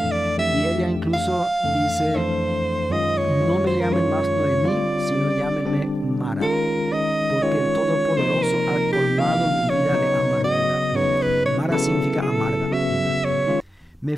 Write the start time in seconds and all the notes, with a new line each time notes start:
Already playing: F2 E3 A3 D4 A4 F5
0.11 D5
0.37 F2 E3 A3 D4 G4 E5
1.14 F5
1.64 F2 E3 A3 D4 A4
2.15 F2 E3 A3 D4 A4 C5
2.90 F#2 D#3 G#3 C#4 F4 D#5
3.17 C#5
3.40 F#2 D#3 G#3 C#4 F4
3.67 C5
3.81 A#4
3.91 F#2 D#3 G#3 C#4 F4 C#5
4.64 D3 G3 C4 F4
4.68 D5
5.14 D3 G3 C4 G4
5.65 D3 G3 C4 D4
6.40 D#3 G#3 C#4 F4 A#4
6.91 D#3 G#3 C#4 D#4 D#5
7.42 D#3 G#3 C#4 F4 C#5
8.17 C3 F3 A#3 D#4 C5
8.43 A#4
8.69 C3 F3 A#3 D#4
8.93 G4
9.18 C3 F3 A#3 D#4 F5
9.70 C#5
9.92 C#3 F#3 B3 D#4
10.43 C#3 F#3 B3 F#4 D#5
10.94 C#3 F#3 B3 D#4 C#5
11.22 B4
11.46 C#5
11.70 C#3 F#3 B3 E4 A4
12.21 C#3 F#3 B3 E4 A4
12.71 C#3 F#3 B3 F#4 E5
13.24 C#5
13.47 D#3 G#3 C#4 F4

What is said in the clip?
Y ella incluso dice, no me llamen más Noemí, sino llámenme Mara, porque el Todopoderoso ha colmado mi vida de amargura. Mara significa amarga. Me